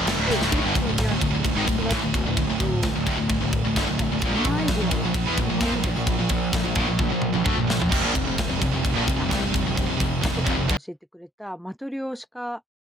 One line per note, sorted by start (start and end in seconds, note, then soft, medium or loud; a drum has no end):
0.06 0.16 G1 loud
0.06 0.18 G2 medium
0.06 0.18 D3 loud
0.06 snare loud
0.06 crash medium
0.17 0.28 D1 medium
0.17 0.30 D2 medium
0.21 0.31 A2 loud
0.29 0.40 C2 medium
0.29 0.42 C3 medium
0.29 0.42 G3 loud
0.29 snare medium
0.41 0.51 D1 medium
0.41 0.52 D2 loud
0.41 0.53 A2 loud
0.41 snare medium
0.52 0.63 D1 medium
0.52 0.64 D2 loud
0.52 0.65 A2 loud
0.52 kick loud
0.52 ride loud
0.64 0.74 G1 medium
0.64 0.76 G2 medium
0.64 0.76 D3 medium
0.73 0.86 D1 medium
0.73 0.88 D2 medium
0.73 0.84 A2 medium
0.73 kick medium
0.73 ride medium
0.78 0.88 A2 medium
0.85 1.09 D1 medium
0.85 1.05 D2 medium
0.89 1.07 D2 medium
0.89 1.07 A2 medium
0.98 kick loud
0.98 snare loud
0.98 ride loud
1.10 1.21 D1 medium
1.10 1.21 D2 medium
1.10 1.21 A2 medium
1.21 1.33 D1 medium
1.21 1.33 D2 medium
1.21 1.34 A2 medium
1.21 kick medium
1.21 ride medium
1.31 1.44 D1 medium
1.31 1.44 D2 medium
1.31 1.43 A2 medium
1.35 1.44 A2 medium
1.45 1.55 D1 medium
1.45 1.56 D2 medium
1.45 1.57 A2 medium
1.45 kick loud
1.45 ride loud
1.56 1.67 G#1 loud
1.56 1.67 G#2 medium
1.56 1.68 D#3 loud
1.68 1.78 D1 medium
1.68 1.80 D2 medium
1.68 1.80 A2 medium
1.68 kick medium
1.68 ride medium
1.79 1.90 D1 medium
1.79 1.91 D2 medium
1.79 1.91 A2 medium
1.91 2.02 A1 medium
1.91 2.03 A2 loud
1.91 2.03 E3 loud
1.91 kick loud
1.91 snare loud
1.91 ride loud
2.04 2.14 D1 medium
2.04 2.14 D2 medium
2.04 2.15 A2 medium
2.14 2.25 D1 medium
2.14 2.25 D2 medium
2.14 2.25 A2 medium
2.14 kick medium
2.14 ride medium
2.26 2.37 D1 medium
2.26 2.37 D2 medium
2.26 2.38 A2 medium
2.37 2.48 D1 medium
2.37 2.48 D2 medium
2.37 2.49 A2 medium
2.37 kick loud
2.37 ride loud
2.46 2.60 D1 medium
2.46 2.59 D2 medium
2.46 2.58 A2 medium
2.51 2.60 A2 medium
2.60 2.82 D1 medium
2.60 2.79 D2 medium
2.60 2.79 A2 medium
2.60 kick medium
2.60 ride medium
2.83 2.95 D1 medium
2.83 2.94 D2 medium
2.83 2.94 A2 medium
2.83 kick loud
2.83 snare loud
2.83 ride loud
2.95 3.06 D1 medium
2.95 3.05 D2 medium
2.95 3.06 A2 medium
3.06 3.18 D1 medium
3.06 3.16 D2 medium
3.06 3.17 A2 loud
3.06 kick medium
3.06 ride medium
3.18 3.29 D1 medium
3.18 3.28 D2 medium
3.18 3.29 A2 medium
3.29 3.40 D1 medium
3.29 3.40 D2 medium
3.29 3.40 A2 medium
3.29 kick loud
3.29 ride loud
3.41 3.63 D1 medium
3.41 3.60 D2 medium
3.41 3.60 A2 medium
3.53 kick medium
3.53 ride medium
3.64 3.75 D1 medium
3.64 3.76 D2 medium
3.64 3.77 A2 medium
3.76 3.88 G1 loud
3.76 3.87 G2 medium
3.76 3.88 D3 loud
3.76 kick loud
3.76 snare loud
3.76 ride loud
3.88 3.99 D1 medium
3.88 4.00 D2 medium
3.88 4.00 A2 medium
3.99 4.10 D1 medium
3.99 4.10 D2 medium
3.99 4.11 A2 medium
3.99 kick medium
3.99 ride medium
4.11 4.22 D1 medium
4.11 4.23 D2 medium
4.11 4.23 A2 medium
4.22 4.33 A#1 loud
4.22 4.34 A#2 loud
4.22 4.34 F3 loud
4.22 kick loud
4.22 ride loud
4.33 4.44 D2 medium
4.33 4.45 D3 medium
4.33 4.46 A3 medium
4.45 4.56 A#1 medium
4.45 4.57 A#2 medium
4.45 4.57 F3 medium
4.45 kick medium
4.45 ride medium
4.58 4.79 A#1 medium
4.58 4.76 A#2 medium
4.58 4.77 F3 medium
4.68 kick loud
4.68 snare loud
4.68 ride loud
4.80 4.91 A#1 medium
4.80 4.91 A#2 medium
4.80 4.91 F3 medium
4.91 5.02 A#1 medium
4.91 5.04 A#2 medium
4.91 5.04 F3 medium
4.91 kick medium
4.91 ride medium
5.03 5.13 A#1 medium
5.03 5.14 A#2 medium
5.03 5.15 F3 medium
5.14 5.25 A#1 medium
5.14 5.27 A#2 medium
5.14 5.27 F3 medium
5.14 kick loud
5.14 ride loud
5.27 5.37 E2 medium
5.27 5.38 E3 loud
5.27 5.38 B3 loud
5.37 5.49 A#1 medium
5.37 5.48 A#2 medium
5.37 5.49 F3 medium
5.37 kick medium
5.37 ride medium
5.49 5.61 A#1 medium
5.49 5.61 A#2 medium
5.49 5.60 F3 medium
5.61 5.71 F2 loud
5.61 5.71 F3 medium
5.61 5.72 C4 loud
5.61 kick loud
5.61 snare loud
5.61 ride loud
5.72 5.83 A#1 medium
5.72 5.83 A#2 medium
5.72 5.83 F3 medium
5.84 5.95 A#1 medium
5.84 5.95 A#2 medium
5.84 5.95 F3 medium
5.84 kick medium
5.84 ride medium
5.96 6.07 A#1 medium
5.96 6.05 A#2 medium
5.96 6.05 F3 medium
6.06 6.18 A#1 medium
6.06 6.17 A#2 medium
6.06 6.18 F3 medium
6.06 kick loud
6.06 ride loud
6.19 6.30 A#1 medium
6.19 6.29 A#2 medium
6.19 6.29 F3 medium
6.29 6.52 A#1 medium
6.29 6.49 A#2 medium
6.29 6.49 F3 medium
6.29 kick medium
6.29 ride medium
6.53 6.64 A#1 medium
6.53 6.64 A#2 medium
6.53 6.64 F3 medium
6.53 kick loud
6.53 snare loud
6.53 ride loud
6.65 6.75 A#1 medium
6.65 6.75 A#2 medium
6.65 6.76 F3 medium
6.75 6.87 A#1 loud
6.75 6.87 A#2 medium
6.75 6.87 F3 loud
6.75 kick medium
6.75 ride medium
6.88 6.98 A#1 medium
6.88 6.99 A#2 medium
6.88 6.99 F3 medium
6.99 7.10 A#1 medium
6.99 7.10 A#2 medium
6.99 7.10 F3 medium
6.99 kick loud
6.99 high tom medium
7.11 7.33 A#1 medium
7.11 7.30 A#2 medium
7.11 7.30 F3 medium
7.22 mid tom medium
7.34 7.45 A#1 medium
7.34 7.46 A#2 medium
7.34 7.45 F3 medium
7.34 mid tom medium
7.45 7.57 D2 medium
7.45 7.56 D3 medium
7.45 7.57 A3 loud
7.45 kick loud
7.45 mid tom medium
7.58 7.69 A#1 medium
7.58 7.68 A#2 medium
7.58 7.68 F3 medium
7.69 7.81 A#1 medium
7.69 7.79 A#2 medium
7.69 7.80 F3 medium
7.69 snare loud
7.80 7.91 A#1 medium
7.80 7.91 A#2 medium
7.80 7.92 F3 medium
7.80 floor tom medium
7.92 8.03 F1 medium
7.92 8.03 F2 loud
7.92 8.04 C3 loud
7.92 kick loud
7.92 crash loud
8.00 8.13 A#2 medium
8.05 8.15 A#1 medium
8.05 8.15 A#2 medium
8.05 8.16 F3 medium
8.15 8.26 F1 medium
8.15 8.26 F2 medium
8.15 8.26 C3 medium
8.15 kick medium
8.15 ride medium
8.27 8.49 F1 medium
8.27 8.46 F2 medium
8.27 8.46 C3 medium
8.38 kick loud
8.38 snare loud
8.38 ride loud
8.49 8.61 F1 medium
8.49 8.61 F2 medium
8.49 8.61 C3 medium
8.62 8.72 F1 medium
8.62 8.72 F2 medium
8.62 8.73 C3 medium
8.62 kick medium
8.62 ride medium
8.73 8.84 F1 medium
8.73 8.84 F2 medium
8.73 8.84 C3 medium
8.85 8.96 F1 medium
8.85 8.96 F2 medium
8.85 8.96 C3 medium
8.85 kick loud
8.85 ride loud
8.92 9.04 A#2 loud
8.96 9.07 A#1 medium
8.96 9.07 A#2 loud
8.96 9.08 F3 loud
9.07 9.18 F1 medium
9.07 9.19 F2 medium
9.07 9.19 C3 medium
9.07 kick loud
9.07 ride medium
9.20 9.31 F1 medium
9.20 9.31 F2 medium
9.20 9.30 C3 medium
9.31 9.42 C2 loud
9.31 9.42 C3 loud
9.31 9.43 G3 loud
9.31 kick loud
9.31 snare loud
9.31 ride loud
9.39 9.51 F2 medium
9.43 9.54 F1 medium
9.43 9.53 F2 medium
9.43 9.54 C3 medium
9.54 9.65 F1 medium
9.54 9.65 F2 medium
9.54 9.66 C3 medium
9.54 kick medium
9.54 ride medium
9.63 9.77 F2 medium
9.63 9.74 C3 medium
9.67 9.77 F1 medium
9.67 9.77 C3 medium
9.77 9.88 F1 medium
9.77 9.89 F2 medium
9.77 9.89 C3 medium
9.77 kick loud
9.77 ride loud
9.86 10.00 F1 medium
9.86 10.00 F2 medium
9.86 9.96 C3 medium
9.91 10.00 C3 medium
9.96 10.17 F2 medium
9.96 10.17 C3 medium
9.96 kick medium
10.00 10.22 F1 medium
10.00 10.19 F2 medium
10.00 10.19 C3 medium
10.00 ride medium
10.23 10.33 F1 medium
10.23 10.33 F2 medium
10.23 10.33 C3 medium
10.23 kick loud
10.23 snare loud
10.23 ride loud
10.34 10.45 F1 medium
10.34 10.44 F2 medium
10.34 10.45 C3 medium
10.45 10.56 F1 medium
10.45 10.56 F2 medium
10.45 10.56 C3 medium
10.45 kick medium
10.45 ride medium
10.57 10.68 F1 medium
10.57 10.69 F2 medium
10.57 10.69 C3 medium
10.70 10.77 G1 loud
10.70 10.77 G2 medium
10.70 10.77 D3 medium
10.70 kick loud
10.70 ride loud